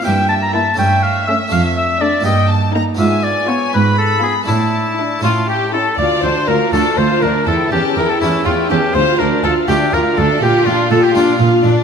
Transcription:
<<
  \new Staff \with { instrumentName = "Violin section" } { \time 6/8 \key d \minor \tempo 4. = 81 e''4. e''4.~ | e''4. g''8 a''8 bes''8 | gis''4. b''4. | a''2~ a''16 r8. |
f''8 d''8 f''8 d''8 f''8 d''8 | g''8 a''8 g''8 a''8 g''8 a''8 | f''8 d''8 f''8 d''8 f''8 d''8 | f''8 d''8 f''8 d''8 f''8 d''8 | }
  \new Staff \with { instrumentName = "Oboe" } { \time 6/8 \key d \minor g''8 a''16 bes''16 a''8 g''8 f''8 e''8 | f''8 e''8 d''8 ees''8 r4 | e''8 d''8 cis''8 b'8 a'8 gis'8 | e'4. f'8 g'8 a'8 |
d''8 c''8 bes'8 a'8 c''8 bes'8 | a'8 g'8 bes'16 a'16 e'8 f'8 g'8 | c''8 bes'8 a'8 g'8 bes'8 a'8 | g'8 f'8 a'16 g'16 f'8 r4 | }
  \new Staff \with { instrumentName = "Violin section" } { \time 6/8 \key d \minor r4 e'8 r4 cis'8 | r4 d'8 r4 ees'8 | r4 eis'8 r4 eis'8 | r4 e'8 f'8 g'8 <e' a'>8 |
d''8 c''8 bes'8 a'8 c''8 bes'8 | a'8 g'8 bes'16 a'16 e'8 f'8 g'8 | c''8 bes'8 a'8 g'8 bes'8 a'8 | g'8 f'8 a'16 g'16 f'8 r4 | }
  \new Staff \with { instrumentName = "Viola section" } { \time 6/8 \key d \minor r4 bes8 r4 a8 | r4 a8 r4 bes8 | r4 b8 r4 b8 | r4 d'8 r4 cis'8 |
f'8 d'8 f'8 d'8 f'8 d'8 | e'8 cis'8 e'8 cis'8 e'8 cis'8 | f'8 d'8 f'8 d'8 f'8 d'8 | f'8 d'8 f'8 d'8 f'8 d'8 | }
  \new Staff \with { instrumentName = "Harpsichord" } { \time 6/8 \key d \minor <bes e' g'>4. <a cis' a'>4. | <a d' a'>4. <bes ees' g'>4. | <b d' eis'>2. | <a d' e'>4. <a cis' e'>4. |
r4. <a d' f'>4. | r4. <a cis' g'>4. | r4. <a d' f'>4. | r4. <bes d' f'>4. | }
  \new Staff \with { instrumentName = "Harpsichord" } { \clef bass \time 6/8 \key d \minor g,4. g,4. | f,4. g,4. | gis,4. gis,4. | a,4. a,4. |
d,8 d,8 d,8 d,8 d,8 d,8 | e,8 e,8 e,8 e,8 e,8 e,8 | d,8 d,8 d,8 d,8 d,8 d,8 | bes,8 bes,8 bes,8 bes,8 bes,8 bes,8 | }
  \new Staff \with { instrumentName = "Cello section" } { \clef bass \time 6/8 \key d \minor g,4. g,4. | f,4. g,4. | gis,4. gis,4. | a,4. a,4. |
d,8 d,8 d,8 d,8 d,8 d,8 | e,8 e,8 e,8 e,8 e,8 e,8 | d,8 d,8 d,8 d,8 d,8 d,8 | bes,8 bes,8 bes,8 bes,8 bes,8 bes,8 | }
>>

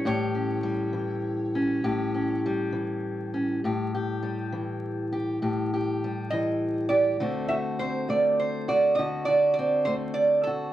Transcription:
<<
  \new Staff \with { instrumentName = "Resonator guitar played with a steel bar" } { \time 12/8 \key a \mixolydian \tempo 4. = 67 cis''1 r2 | r1 r8 dis''4 d''8~ | d''8 e''8 c''8 d''8 c''8 d''8 dis''8 d''8 d''8 c''8 d''8 a'8 | }
  \new Staff \with { instrumentName = "Steel-string acoustic guitar" } { \time 12/8 \key a \mixolydian << { <g g'>8 cis'8 g4. cis'8 g'8 cis'8 g4. cis'8 | g'8 g'8 g4. g'8 g'8 g'8 g4. g'8 | <a c' fis'>8 fis'8 c'4. fis'8 fis'8 fis'8 c'4. fis'8 | } \\ { a,4. e4. a,4. e4. | a,4. e4. a,4. e4. | d4. a4. d4. a4. | } >> }
>>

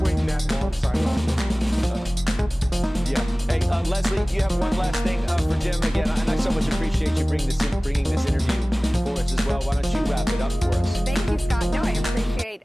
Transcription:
<<
  \new Staff \with { instrumentName = "Analog synth pad" } { \time 4/4 \key f \minor \tempo 4 = 135 r1 | r1 | r1 | r1 |
r1 | <aes f' ees''>1~ | <aes f' ees''>1 | }
  \new Staff \with { instrumentName = "Reed electric piano" } { \clef bass \time 4/4 \key f \minor ees4 r16 g16 r8 ees16 c'16 ees16 c16 g8. ees'16 | f4 r16 aes16 r8 f16 ees'16 f16 ees16 bes8. f'16 | f4 r16 aes16 r8 f16 ees'16 f16 ees16 bes8. f'16 | ees4 r16 g16 r8 ees16 c'16 ees16 c16 g8. ees'16 |
ees4 r16 g16 r8 ees16 c'16 ees16 c16 g8. ees'16 | f4 r16 aes16 r8 f16 ees'16 f16 ees16 bes8. f'16 | f4 r16 aes16 r8 f16 ees'16 f16 ees16 bes8. f'16 | }
  \new Staff \with { instrumentName = "Sub bass" } { \clef bass \time 4/4 \key f \minor ees,8 ees,,8. ees,,8. ees,8 ees,8 bes,,8. c,16 | r8 f,,8. f,,8. f,,8 f,,8 f,,8. f,16~ | f,8 f,,8. f,,8. f,,8 f,,8 f,,8. ees,16~ | ees,8 ees,,8. ees,,8. ees,,8 ees,,8 ees,,8. ees,16~ |
ees,8 ees,,8. ees,,8. ees,8 ees,8 bes,,8. c,16 | r8 f,,8. f,,8. f,,8 f,,8 f,,8. f,16~ | f,8 f,,8. f,,8. f,,8 f,,8 f,,8. ees,16 | }
  \new DrumStaff \with { instrumentName = "Drums" } \drummode { \time 4/4 <hh bd tamb>16 <sn tamb>16 hh16 tamb16 <hc hh sn tamb>16 <bd tamb>16 hh16 <bd tamb>16 <hh sn tamb>32 <hh sn>32 <hh sn tamb>32 <hh sn>32 <hh sn>16 <hh sn tamb>16 <hc hh sn tamb>16 <hh sn tamb>16 <hh sn>32 <hh sn>32 <hh sn tamb>32 <hh sn>32 | <hh bd tamb>16 <sn tamb>16 hh16 tamb16 <hc hh sn tamb>16 <bd tamb>16 hh16 <bd tamb>16 <hh tamb>16 <sn tamb>16 <hh sn>16 tamb16 <hc hh sn tamb>16 <sn tamb>16 hh16 <bd tamb>16 | <hh bd tamb>16 <sn tamb>16 hh16 tamb16 <hc hh sn tamb>16 <bd tamb>16 hh16 <bd tamb>16 <hh tamb>16 <sn tamb>16 <hh sn>16 <sn tamb>16 <hc hh tamb>16 <hh sn tamb>16 sn16 <hh tamb>16 | <hh bd tamb>16 <sn tamb>16 hh16 tamb16 <hc hh sn tamb>16 <bd tamb>16 <hh sn>16 <hh sn tamb>16 <hh sn tamb>16 <hh sn tamb>16 <hh sn>16 <hh sn tamb>16 <hc hh sn tamb>16 <sn tamb>16 <hh bd>16 <sn tamb>16 |
<hh tamb>16 tamb16 hh16 tamb16 <hc hh sn tamb>16 <bd tamb>16 hh16 <bd tamb>16 <hh tamb>16 <sn tamb>16 <hh bd>16 <sn tamb>16 <hc hh sn tamb>16 tamb16 <hh sn>16 <hh sn tamb>16 | <hh bd tamb>16 <sn tamb>16 hh16 tamb16 <hc hh sn tamb>16 <bd tamb>16 hh16 <bd tamb>16 <hh tamb>16 <sn tamb>16 <hh sn>16 tamb16 <hc hh sn tamb>16 <sn tamb>16 hh16 <bd tamb>16 | <hh bd tamb>16 <sn tamb>16 hh16 tamb16 <hc hh sn tamb>16 <bd tamb>16 hh16 <bd tamb>16 <hh tamb>16 <sn tamb>16 <hh sn>16 <sn tamb>16 <hc hh tamb>16 <hh sn tamb>16 sn16 <hh tamb>16 | }
>>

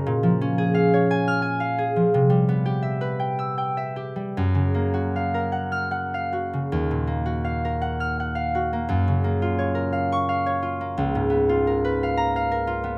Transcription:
\new Staff \with { instrumentName = "Harp" } { \time 6/8 \key ees \dorian \tempo 4. = 56 << { r4. r16 f'''4~ f'''16 | r4. r16 e'''4~ e'''16 | r4. r16 f'''4~ f'''16~ | f'''4.~ f'''16 f'''4~ f'''16~ |
f'''4.~ f'''16 des'''4~ des'''16~ | des'''4.~ des'''16 bes''4~ bes''16 | } \\ { <bes, des' bes' des'' bes''>16 f16 des'16 aes'16 f''16 des''16 aes''8 aes''16 f''16 aes'16 f16 | c16 g16 b16 g'16 e''16 b'16 g''8 g''16 e''16 g'16 g16 | ges,16 des16 bes16 ges'16 f''16 bes'16 ges''8 ges''16 f''16 ges'16 des16 | ees,16 bes,16 bes16 ges'16 f''16 bes'16 ges''8 ges''16 f''16 ges'16 bes16 |
ges,16 des16 bes16 f'16 des''16 bes'16 f''8 f''16 des''16 f'16 bes16 | des,16 aes,16 ces'16 f'16 bes'16 ces''16 f''8 f''16 bes'16 f'16 ces'16 | } >> }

